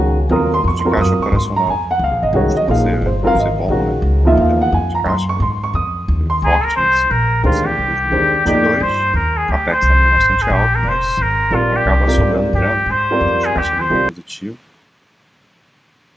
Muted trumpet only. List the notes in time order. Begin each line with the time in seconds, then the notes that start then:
6.44 G#4
6.61 A4 A#4
6.76 C5
7.11 A#4
7.45 F4
7.66 G4
8.48 G4
8.83 C5
9.15 A#4
9.37 G#4
9.51 G4
9.72 C5
10.42 G#4
10.53 G4
10.75 A#4
10.89 C5
11.22 A#4
11.55 F4
11.76 G4
12.55 G4
12.90 C5
13.45 G#4
13.58 G4
13.80 C5